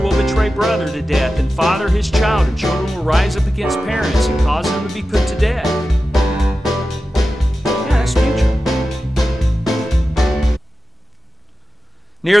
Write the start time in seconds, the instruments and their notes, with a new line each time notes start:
0.10 fingered electric bass C2, baritone saxophone C3, upright piano C3 E4 G4 C5, kick, snare, closed hi-hat
0.36 kick, snare, closed hi-hat
0.49 fingered electric bass F#2
0.61 fingered electric bass E2, upright piano E4 G4 C5, clean electric guitar G4 C5 E5, snare, closed hi-hat
0.87 closed hi-hat
0.99 fingered electric bass E2
1.12 upright piano E4 G4 C5, kick, snare, closed hi-hat
1.37 fingered electric bass C2, kick, closed hi-hat
1.50 closed hi-hat
1.61 fingered electric bass E2, upright piano E4 G4 C5, clean electric guitar G4 C5 E5, snare, closed hi-hat
1.74 closed hi-hat
1.88 fingered electric bass E2, kick, closed hi-hat
2.00 fingered electric bass D#2
2.13 baritone saxophone D2, fingered electric bass D2, upright piano D3 D4 F#4 A4, kick, snare, closed hi-hat
2.38 kick, snare, closed hi-hat
2.49 fingered electric bass D2
2.62 fingered electric bass C2, upright piano D4 F#4 A4, clean electric guitar F#4 A4 D5, snare, closed hi-hat
2.87 closed hi-hat
3.01 fingered electric bass B1
3.12 upright piano D4 F#4 A4, kick, snare, closed hi-hat
3.38 fingered electric bass C2, kick, closed hi-hat
3.63 baritone saxophone F#2, upright piano D4 F#4 A4, clean electric guitar F#4 A4 D5
3.88 fingered electric bass D2, baritone saxophone F#2
4.01 fingered electric bass D#2, snare
4.13 fingered electric bass D2, baritone saxophone D2, upright piano D3 D4 F#4 B4, kick, snare, closed hi-hat
4.39 kick, closed hi-hat
4.51 fingered electric bass G2
4.63 fingered electric bass F#2, upright piano D4 F#4 A4, clean electric guitar F#4 A4 D5, snare, closed hi-hat
4.89 closed hi-hat
5.02 fingered electric bass F#2
5.13 upright piano D4 F#4 C5, kick, snare, closed hi-hat
5.38 fingered electric bass D2, kick, closed hi-hat
5.63 fingered electric bass E2, upright piano D4 F#4 A4, clean electric guitar F#4 A4 D5, snare, closed hi-hat
5.90 kick, closed hi-hat
6.03 fingered electric bass D2
6.14 fingered electric bass G1, baritone saxophone G2, upright piano G2 D4 G4 B4, kick, snare, closed hi-hat
6.39 kick, closed hi-hat
6.53 fingered electric bass F#1
6.64 fingered electric bass E1, upright piano D4 G4 B4, clean electric guitar G4 B4 D5, snare, closed hi-hat
6.90 closed hi-hat
7.03 fingered electric bass F#1
7.14 upright piano D4 G4 B4, kick, snare, closed hi-hat
7.40 fingered electric bass G1, kick, closed hi-hat
7.54 closed hi-hat
7.65 baritone saxophone A2, upright piano D4 G4 B4, clean electric guitar G4 B4 D5, snare, closed hi-hat
7.77 closed hi-hat
7.90 fingered electric bass A1, baritone saxophone B2, kick, closed hi-hat
8.03 fingered electric bass A#1
8.15 fingered electric bass A1, baritone saxophone A2, upright piano A2 E4 A4 C5, kick, snare, closed hi-hat
8.39 kick, snare, closed hi-hat
8.53 fingered electric bass D2
8.65 fingered electric bass C2, clean electric guitar C4 E4 A4, upright piano E4 A4 C5, snare, closed hi-hat
8.91 closed hi-hat
9.03 fingered electric bass C2
9.16 upright piano E4 A4 C5, kick, snare, closed hi-hat
9.41 fingered electric bass A1, kick, closed hi-hat
9.66 fingered electric bass A2, clean electric guitar C4 E4 A4, upright piano E4 A4 C5, snare, closed hi-hat
9.79 closed hi-hat
9.91 fingered electric bass E2, kick, closed hi-hat
10.06 fingered electric bass D#2
10.16 fingered electric bass D2, baritone saxophone D2, upright piano D3 F#4 A4 D5, kick, snare, closed hi-hat
10.42 kick, snare, closed hi-hat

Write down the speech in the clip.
will betray brother to death, and father his child, and children will rise up against parents and cause them to be put to death. Yeah, that's future. Near